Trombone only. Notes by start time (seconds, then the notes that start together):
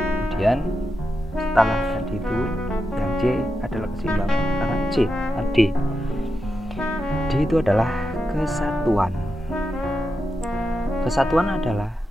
Already playing: D#4
1.36 D#4
1.57 C#4
2.23 B3
2.57 B3
2.70 A3
2.92 C#4
4.07 D#4
4.28 C#4
4.96 B3
5.08 C4
5.30 C#4
6.79 D#4
6.99 C#4
7.69 B3
8.15 A#3
8.36 D4
9.52 D#4
9.73 C#4
10.42 A#3
10.88 C#4
11.10 D#4